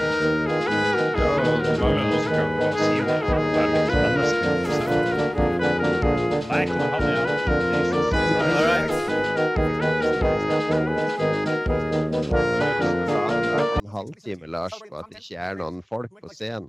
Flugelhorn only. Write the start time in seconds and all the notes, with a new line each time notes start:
0.00 D#4
0.48 F4
0.67 G#4
0.94 F#4
1.15 D#4
1.39 G#4
1.59 F#4
1.77 D#4 F#4
2.27 G#4
2.77 D#4
3.01 F#4 G#4
3.24 D#4
3.35 D#4
3.40 D#4
3.88 F4
4.17 F4
4.66 F4
4.86 F4
5.14 F#4
5.36 F4
5.62 G#4
5.84 F#4
6.03 F4
6.68 G#4
7.00 F4
7.28 G#4
7.47 F4
7.94 A#4
8.14 G#4
8.41 D#4
8.89 F4
9.09 G#4
9.38 F#4
9.59 D#4
9.84 G#4
10.03 F#4
10.24 D#4
10.73 G#4
10.79 F#4
10.88 G#4
11.21 D#4
11.48 F#4
11.70 D#4
12.32 F4
12.62 G#4
12.83 F4
13.09 F4
13.31 F4
13.59 A#4